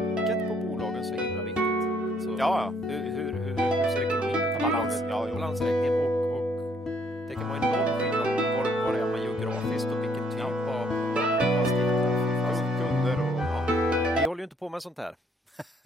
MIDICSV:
0, 0, Header, 1, 4, 480
1, 0, Start_track
1, 0, Key_signature, 1, "minor"
1, 0, Tempo, 505476
1, 1229, Time_signature, 4, 2, 24, 8
1, 13535, End_track
2, 0, Start_track
2, 0, Title_t, "Resonator guitar played with a steel bar"
2, 0, Program_c, 0, 25
2, 0, Note_on_c, 0, 74, 72
2, 138, Note_off_c, 0, 74, 0
2, 160, Note_on_c, 0, 76, 71
2, 417, Note_off_c, 0, 76, 0
2, 417, Note_on_c, 0, 74, 68
2, 1102, Note_off_c, 0, 74, 0
2, 1120, Note_on_c, 0, 71, 74
2, 1464, Note_off_c, 0, 71, 0
2, 1484, Note_on_c, 0, 66, 74
2, 2409, Note_off_c, 0, 66, 0
2, 3400, Note_on_c, 0, 79, 82
2, 3512, Note_off_c, 0, 79, 0
2, 3522, Note_on_c, 0, 76, 78
2, 3633, Note_off_c, 0, 76, 0
2, 3643, Note_on_c, 0, 74, 72
2, 3754, Note_off_c, 0, 74, 0
2, 3756, Note_on_c, 0, 71, 76
2, 3871, Note_off_c, 0, 71, 0
2, 3891, Note_on_c, 0, 69, 76
2, 3998, Note_off_c, 0, 69, 0
2, 4003, Note_on_c, 0, 67, 69
2, 4114, Note_off_c, 0, 67, 0
2, 4119, Note_on_c, 0, 64, 70
2, 4349, Note_off_c, 0, 64, 0
2, 4364, Note_on_c, 0, 64, 78
2, 5290, Note_off_c, 0, 64, 0
2, 7238, Note_on_c, 0, 79, 83
2, 7342, Note_on_c, 0, 76, 73
2, 7352, Note_off_c, 0, 79, 0
2, 7464, Note_off_c, 0, 76, 0
2, 7468, Note_on_c, 0, 74, 71
2, 7587, Note_off_c, 0, 74, 0
2, 7592, Note_on_c, 0, 71, 77
2, 7709, Note_off_c, 0, 71, 0
2, 7713, Note_on_c, 0, 69, 77
2, 7824, Note_off_c, 0, 69, 0
2, 7828, Note_on_c, 0, 67, 76
2, 7947, Note_off_c, 0, 67, 0
2, 7956, Note_on_c, 0, 64, 72
2, 8187, Note_off_c, 0, 64, 0
2, 8211, Note_on_c, 0, 69, 77
2, 9133, Note_off_c, 0, 69, 0
2, 10595, Note_on_c, 0, 71, 72
2, 10600, Note_on_c, 0, 76, 81
2, 10812, Note_off_c, 0, 71, 0
2, 10822, Note_on_c, 0, 71, 80
2, 10827, Note_off_c, 0, 76, 0
2, 10829, Note_on_c, 0, 74, 86
2, 11049, Note_off_c, 0, 74, 0
2, 11050, Note_off_c, 0, 71, 0
2, 11060, Note_on_c, 0, 74, 88
2, 12465, Note_off_c, 0, 74, 0
2, 12989, Note_on_c, 0, 69, 80
2, 13214, Note_off_c, 0, 69, 0
2, 13218, Note_on_c, 0, 71, 90
2, 13338, Note_on_c, 0, 74, 78
2, 13339, Note_off_c, 0, 71, 0
2, 13445, Note_off_c, 0, 74, 0
2, 13449, Note_on_c, 0, 76, 90
2, 13535, Note_off_c, 0, 76, 0
2, 13535, End_track
3, 0, Start_track
3, 0, Title_t, "Steel-string acoustic guitar"
3, 0, Program_c, 1, 25
3, 0, Note_on_c, 1, 42, 62
3, 0, Note_on_c, 1, 54, 58
3, 0, Note_on_c, 1, 57, 47
3, 0, Note_on_c, 1, 66, 46
3, 0, Note_on_c, 1, 69, 60
3, 742, Note_off_c, 1, 66, 0
3, 754, Note_on_c, 1, 66, 54
3, 1201, Note_off_c, 1, 42, 0
3, 1202, Note_off_c, 1, 54, 0
3, 1203, Note_off_c, 1, 66, 0
3, 1204, Note_off_c, 1, 69, 0
3, 1224, Note_on_c, 1, 42, 67
3, 1468, Note_off_c, 1, 57, 0
3, 1484, Note_on_c, 1, 57, 50
3, 2687, Note_on_c, 1, 66, 53
3, 3120, Note_off_c, 1, 42, 0
3, 3130, Note_off_c, 1, 66, 0
3, 3158, Note_off_c, 1, 57, 0
3, 3160, Note_on_c, 1, 43, 70
3, 3391, Note_on_c, 1, 59, 52
3, 3393, Note_on_c, 1, 64, 55
3, 3401, Note_on_c, 1, 71, 58
3, 4588, Note_off_c, 1, 59, 0
3, 4592, Note_on_c, 1, 59, 56
3, 5048, Note_off_c, 1, 43, 0
3, 5062, Note_on_c, 1, 43, 66
3, 5315, Note_off_c, 1, 59, 0
3, 5319, Note_off_c, 1, 64, 0
3, 5319, Note_on_c, 1, 59, 47
3, 5322, Note_off_c, 1, 71, 0
3, 5323, Note_on_c, 1, 64, 49
3, 5325, Note_on_c, 1, 71, 56
3, 6512, Note_off_c, 1, 64, 0
3, 6515, Note_on_c, 1, 64, 56
3, 6959, Note_off_c, 1, 43, 0
3, 6993, Note_on_c, 1, 45, 68
3, 7022, Note_off_c, 1, 59, 0
3, 7022, Note_off_c, 1, 71, 0
3, 7234, Note_on_c, 1, 59, 52
3, 7235, Note_off_c, 1, 64, 0
3, 7239, Note_on_c, 1, 64, 55
3, 7249, Note_on_c, 1, 71, 61
3, 8415, Note_off_c, 1, 64, 0
3, 8427, Note_on_c, 1, 64, 54
3, 8881, Note_off_c, 1, 64, 0
3, 8884, Note_off_c, 1, 45, 0
3, 8904, Note_on_c, 1, 45, 72
3, 8933, Note_off_c, 1, 59, 0
3, 8933, Note_off_c, 1, 71, 0
3, 9150, Note_on_c, 1, 59, 49
3, 9157, Note_on_c, 1, 64, 52
3, 9164, Note_on_c, 1, 71, 61
3, 10344, Note_off_c, 1, 64, 0
3, 10355, Note_on_c, 1, 64, 57
3, 10798, Note_off_c, 1, 45, 0
3, 10804, Note_off_c, 1, 64, 0
3, 10829, Note_on_c, 1, 47, 74
3, 10835, Note_on_c, 1, 54, 62
3, 10836, Note_off_c, 1, 59, 0
3, 10840, Note_on_c, 1, 62, 61
3, 10846, Note_on_c, 1, 66, 61
3, 10849, Note_off_c, 1, 71, 0
3, 10853, Note_on_c, 1, 71, 66
3, 11062, Note_off_c, 1, 62, 0
3, 11072, Note_off_c, 1, 66, 0
3, 11073, Note_on_c, 1, 62, 54
3, 11083, Note_off_c, 1, 71, 0
3, 11083, Note_on_c, 1, 66, 58
3, 11087, Note_on_c, 1, 71, 58
3, 12251, Note_off_c, 1, 47, 0
3, 12254, Note_on_c, 1, 48, 61
3, 12499, Note_off_c, 1, 48, 0
3, 12502, Note_on_c, 1, 50, 58
3, 12720, Note_off_c, 1, 54, 0
3, 12721, Note_off_c, 1, 62, 0
3, 12726, Note_off_c, 1, 66, 0
3, 12727, Note_off_c, 1, 71, 0
3, 12742, Note_on_c, 1, 40, 72
3, 12745, Note_off_c, 1, 50, 0
3, 12992, Note_on_c, 1, 59, 59
3, 12999, Note_on_c, 1, 64, 56
3, 13004, Note_on_c, 1, 67, 57
3, 13535, Note_off_c, 1, 40, 0
3, 13535, Note_off_c, 1, 59, 0
3, 13535, Note_off_c, 1, 64, 0
3, 13535, Note_off_c, 1, 67, 0
3, 13535, End_track
4, 0, Start_track
4, 0, Title_t, "Accordion"
4, 0, Program_c, 2, 21
4, 6966, Note_on_c, 2, 59, 73
4, 6974, Note_on_c, 2, 52, 63
4, 6978, Note_on_c, 2, 45, 70
4, 10779, Note_off_c, 2, 59, 0
4, 10783, Note_off_c, 2, 52, 0
4, 10785, Note_off_c, 2, 45, 0
4, 10804, Note_on_c, 2, 62, 74
4, 10805, Note_on_c, 2, 47, 70
4, 10806, Note_on_c, 2, 54, 59
4, 12704, Note_on_c, 2, 67, 72
4, 12707, Note_on_c, 2, 52, 68
4, 12713, Note_on_c, 2, 59, 70
4, 12715, Note_off_c, 2, 62, 0
4, 12716, Note_off_c, 2, 47, 0
4, 12717, Note_off_c, 2, 54, 0
4, 13535, Note_off_c, 2, 52, 0
4, 13535, Note_off_c, 2, 59, 0
4, 13535, Note_off_c, 2, 67, 0
4, 13535, End_track
0, 0, End_of_file